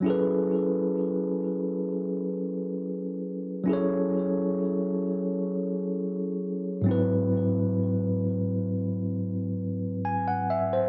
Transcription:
tine electric piano
0.00 F#3 C#4 E4
0.06 G#4 A4 B4
3.64 F#3 C#4 E4
3.69 G#4 A4 C#5
6.82 G#2 F#3
6.86 C4 E4
6.91 B4
10.05 G#5
10.27 F#5
10.50 E5
10.73 C5

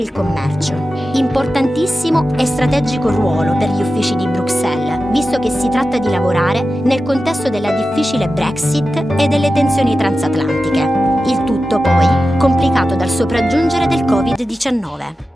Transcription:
harp
0.15 G2
0.43 D3
0.67 B3
0.91 F#4
1.15 A4
1.39 B4
1.64 A4
1.88 B3
2.12 D3
2.37 B3
2.60 D3
2.85 B3
3.08 G2
3.33 G3
3.56 B3
3.80 E4
4.02 F#4
4.25 B4
4.49 F#4
4.74 B3
5.00 G3
5.27 B3
5.54 G3
5.80 B3
6.06 G2 B4
6.33 D3
6.59 A3
6.86 D4
7.14 F#4
7.39 A4
7.67 F#4 E5
7.92 A3
8.15 D3
8.38 A3
8.62 D3
8.86 A3
9.10 G2 D5
9.34 G3
9.55 C4
9.81 D#4
10.03 A#4
10.26 D#4
10.48 A#4 C5
10.72 C4
10.94 G3
11.17 C4
11.39 G3
11.63 C4
11.84 F2 C5
12.08 C3
12.33 C4
12.57 E4
12.83 A4
13.09 E4
13.35 A4 F5
13.62 C4
13.85 C3
14.08 C4
14.31 C3 D5

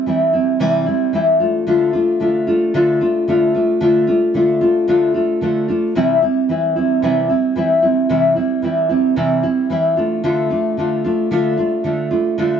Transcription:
nylon-string guitar
0.06 E3 G3 C4 E4
0.33 G3 C4 E4
0.60 C3 E3 G3 C4 E4
0.86 G3 C4 E4
1.13 E3 G3 C4 E4
1.40 A3 D4 F4
1.67 D3 A3 D4 F4
1.93 A3 D4 F4
2.20 D3 A3 D4 F4
2.47 A3 D4 F4
2.74 D3 A3 D4 F4
3.01 A3 D4 F4
3.28 D3 A3 D4 F4
3.54 A3 D4 F4
3.81 D3 A3 D4 F4
4.07 A3 D4 F4
4.34 D3 A3 D4 F4
4.61 A3 D4 F4
4.88 D3 A3 D4 F4
5.14 A3 D4 F4
5.41 D3 A3 D4 F4
5.68 A3 D4 F4
5.95 C3 E3 G3 C4 E4
6.22 G3 C4 E4
6.49 E3 G3 C4 E4
6.76 G3 C4 E4
7.02 C3 E3 G3 C4 E4
7.29 G3 C4 E4
7.56 E3 G3 C4 E4
7.82 G3 C4 E4
8.09 C3 E3 G3 C4 E4
8.36 G3 C4 E4
8.62 E3 G3 C4 E4
8.89 G3 C4 E4
9.16 C3 E3 G3 C4 E4
9.43 G3 C4 E4
9.70 E3 G3 C4 E4
9.97 A3 D4 F4
10.24 D3 A3 D4 F4
10.50 A3 D4 F4
10.77 D3 A3 D4 F4
11.04 A3 D4 F4
11.31 D3 A3 D4 F4
11.57 A3 D4 F4
11.84 D3 A3 D4 F4
12.11 A3 D4 F4
12.38 D3 A3 D4 F4

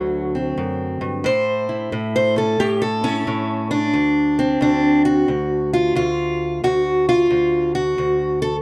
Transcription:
steel-string acoustic guitar
Already playing: D2 D3 F#3 F#4
0.35 C4
0.57 F#2
1.01 G2
1.24 A2 C5
1.69 E4
1.92 A2
2.16 C5
2.36 C#4 A4
2.60 A2 G4
2.82 A4
3.04 C#4 E4
3.27 A2
3.71 D4
3.94 D2
4.39 C4
4.61 D2 D4
5.05 F#4
5.28 D2
5.73 F4
5.95 D2 F4
6.64 D2 F#4
7.09 F4
7.30 D2
7.75 F#4
7.98 D2
8.42 A4

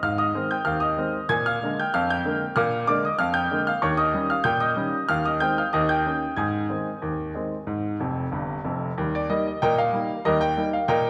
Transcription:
grand piano
0.03 G#2 F5 F6
0.18 D#5 D#6
0.34 D#3 G#3 C4
0.51 G5 G6
0.65 D#2 F5 F6
0.80 D#5 D#6
0.98 D#3 G#3 C4
1.29 A#2 G#5 G#6
1.46 F5 F6
1.63 D3 G#3 A#3
1.80 G5 G6
1.94 F2 F5 F6
2.10 G5 G6
2.25 D3 G#3 A#3
2.56 A#2 F5 D6 F6
2.87 D3 G#3 A#3 D5 D6
3.05 D#5 D#6
3.19 F2 F5 F6
3.34 G5 G6
3.51 D3 G#3 A#3
3.67 F5 F6
3.82 D#2 C#5 C#6
3.97 D#5 D#6
4.14 D#3 G3 C#4
4.30 F5 F6
4.44 A#2 G5 G6
4.60 D#5 D#6
4.76 D#3 G3 C#4
5.09 D#2 F5 F6
5.26 D#5 D#6
5.40 D#3 G#3 C4 G5 G6
5.58 F5 F6
5.73 D#2 D#5 D#6
5.89 G5 G6
6.05 D#3 A#3 C#4
6.36 G#2 G#5 D#6 G#6
6.69 D#3 G#3 C4
7.02 D#2
7.35 D#3 G#3 C4
7.67 G#2
8.00 F1 F2
8.32 G1 G2
8.65 F1 F2
8.98 D#2 G3
9.15 D5
9.29 G3 A#3 D#4 D#5
9.47 D#5
9.62 A#2 A#4 D#5 G5
9.78 F5
9.93 G3 A#3 D#4
10.25 D#2 G3 G4 A#4 D#5
10.41 G5
10.57 G3 A#3 D#4
10.73 F5
10.88 A#2 A#4 D#5 G5

